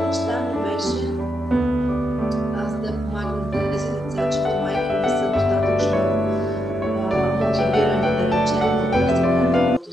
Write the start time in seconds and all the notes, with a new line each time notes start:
Already playing: F#2 E4
0.00 A4 D5 A5
0.26 A4 D5 A5
0.53 D4 A4 D5 A5
0.83 E2 G3
1.18 G4 D5 B5
1.51 D2 B3
1.89 G4 D5 D6
2.18 A3 G4 D5 D6
2.56 G4 D5 D6
2.88 D2
3.23 F#4 D5 D6
3.52 G1 G2 G4 D5
3.71 D3
3.88 B3
4.04 D4
4.18 G4 B4 E5
4.33 D4
4.45 A4 B4 F#5
4.61 D4
4.74 B4 G5
4.90 D4 G4 E5
5.04 B3 A4 F#5
5.21 D3
5.33 G1 G2 G4 E5
5.50 G3
5.63 A3 F#4 D5
5.79 G3 D4 B4
5.93 E4 C#5
6.11 A3
6.26 G3
6.40 A3
6.55 G3
6.70 E4
6.82 A3 E4 C#5
6.99 G3
7.11 F#1 F#2 F#4 D5
7.28 F#3
7.41 A3 G4 E5
7.58 F#3 B4 G5
7.74 D4 A4 F#5
7.91 A3
8.03 F#3 B4 G5
8.19 A3
8.32 F#3 D5 A5
8.50 D4
8.61 A3 A4 F#5
8.79 F#3
8.92 F1 F2 B4 G5
9.09 F3 G4 E5
9.23 G3 F4 D5
9.41 B3
9.54 D4 B4 F5
9.69 B3